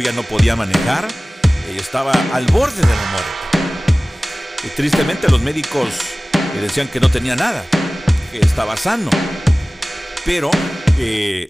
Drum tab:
CC |----------------|x---------------|----------------|----------------|
RD |x-x-x-x-x-x-x-x-|--x-x-x-x-x-x-x-|x-x-x-x-x-x-x-x-|x-x-x-x-x-x-x-x-|
SD |----o-------o---|----o-------o---|-o--o-------o---|----o-------o---|
BD |--o-----o-----o-|o-----o-------o-|--------o-----o-|o-----o-------o-|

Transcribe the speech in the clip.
ya no podía manejar, ella estaba al borde de la muerte. Y tristemente los médicos eh, decían que no tenía nada, que estaba sano, pero eh,